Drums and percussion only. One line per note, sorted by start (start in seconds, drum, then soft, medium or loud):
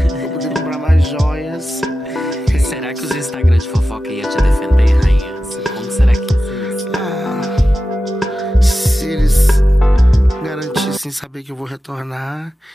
0.09 shaker soft
0.41 shaker soft
0.56 cross-stick medium
0.56 shaker medium
0.72 shaker soft
1.05 shaker soft
1.19 kick loud
1.19 shaker soft
1.68 shaker soft
1.83 cross-stick medium
1.83 shaker soft
2.32 shaker soft
2.47 kick loud
2.47 shaker soft
2.64 shaker soft
2.96 shaker soft
3.11 cross-stick medium
3.11 shaker soft
3.28 shaker soft
3.60 shaker soft
3.75 kick loud
3.75 shaker soft
4.23 shaker soft
4.38 cross-stick medium
4.38 shaker soft
4.87 shaker soft
5.02 kick loud
5.02 shaker soft
5.19 shaker soft
5.51 shaker soft
5.66 cross-stick medium
5.66 shaker medium
5.83 shaker soft
6.14 shaker soft
6.29 kick loud
6.29 shaker soft
6.79 shaker soft
6.94 cross-stick medium
6.94 shaker soft
7.43 shaker soft
7.58 kick loud
7.58 shaker soft
7.75 shaker soft
8.07 shaker soft
8.22 cross-stick medium
8.22 shaker soft
8.39 shaker soft
8.70 shaker soft
8.85 kick loud
8.85 shaker soft
9.02 shaker soft
9.34 shaker soft
9.49 cross-stick medium
9.49 shaker soft
9.98 shaker soft
10.13 kick loud
10.13 shaker soft
10.30 shaker soft
10.62 shaker soft
10.77 cross-stick medium
10.77 shaker soft
10.94 shaker soft